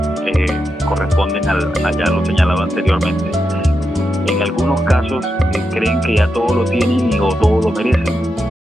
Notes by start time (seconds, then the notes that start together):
Already playing: D2 D3 E3 F#3 A3 D4 F#4 C#5 D5 E5
0.03 shaker
0.15 A3 D4 F#4 D5, closed hi-hat, shaker
0.34 D2, kick, cross-stick, shaker
0.47 D3 F#3 A3 D4 F#4 C#5 F#5, cross-stick, closed hi-hat, tambourine, shaker
0.65 D4 F#4 C#5, shaker
0.70 A3
0.80 C#2 A3 D4 F#4 E5, closed hi-hat, tambourine, shaker
0.84 C#5
0.96 shaker
1.10 D5, kick, closed hi-hat, tambourine, shaker
1.29 A3 D4 F#4 C#5, shaker
1.43 D2 A3 D4 F#4, closed hi-hat, tambourine, shaker
1.47 C#5
1.60 D4 F#4 C#5, shaker
1.64 A3
1.75 D2 D3 F#3 A3 D4 F#4 D5, cross-stick, closed hi-hat, tambourine, shaker
1.92 shaker
2.04 E2 G#3 B3 D4 F#4 C#5, closed hi-hat, tambourine, shaker
2.08 D4 G#4 C#5
2.23 D4 G#4 C#5, shaker
2.38 E2 E3 B3 D4 G#4 C#5, kick, closed hi-hat, shaker
2.56 shaker
2.69 B3 D4 G#4, closed hi-hat, tambourine, shaker
2.73 C#5
2.87 E2, kick, cross-stick, shaker
3.01 E3 B3 D4 G#4 C#5, cross-stick, closed hi-hat, tambourine, shaker
3.18 G#4 C#5, shaker
3.23 D4
3.32 F#2 B3 D4 G#4 C#5 E5, closed hi-hat, tambourine, shaker
3.50 shaker
3.63 D2, kick, closed hi-hat, tambourine, shaker
3.80 D4 G#4 C#5, shaker
3.95 F#2 B3 D4 G#4 C#5, closed hi-hat, tambourine, shaker
4.13 shaker
4.27 E3 B3 D4 G#4 B4 C#5, cross-stick, closed hi-hat, tambourine, shaker
4.45 shaker
4.58 E2 B3 D4 G#4 C#5 D5, closed hi-hat, tambourine, shaker
4.75 D4 G#4 C#5, shaker
4.88 F#2 F#3 A3 E4 F#4, kick, closed hi-hat, shaker
4.92 C#5 E5
5.09 shaker
5.21 A3 E4 F#4 C#5 F#5, closed hi-hat, tambourine, shaker
5.39 F#2, kick, cross-stick, shaker
5.52 F#3 A3 E4 F#4 C#5, cross-stick, closed hi-hat, tambourine, shaker
5.71 shaker
5.82 E2 A3 E4 F#4 C#5 E5, closed hi-hat, tambourine, shaker
6.02 shaker
6.16 C#5, kick, closed hi-hat, tambourine, shaker
6.32 E4 F#4 C#5, shaker
6.46 F#2 A3 E4 F#4 B4 C#5, closed hi-hat, tambourine, shaker
6.63 E4 F#4 C#5, shaker
6.78 F#2 F#3 A3 E4 F#4 C#5, cross-stick, closed hi-hat, tambourine, shaker
6.99 shaker
7.11 D2 A3 E4 F#4 C#5, closed hi-hat, tambourine, shaker
7.27 F#4 C#5, shaker
7.31 E4
7.40 E2 E3 G#3 A3 E4, kick, closed hi-hat, shaker
7.44 E4 G#4 C#5, tambourine
7.62 shaker
7.73 A3 E4 G#4 C#5, closed hi-hat, tambourine, shaker
7.92 E2, kick, cross-stick, shaker
8.05 E3 A3 E4 G#4 C#5, cross-stick, closed hi-hat, tambourine, shaker
8.21 E4 G#4 C#5, shaker
8.36 B1 A3 E4 G#4 C#5 E5, closed hi-hat, tambourine, shaker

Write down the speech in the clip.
eh, corresponden al, allá lo señalado anteriormente, en algunos casos eh, creen que ya todo lo tienen y, o todo lo merecen.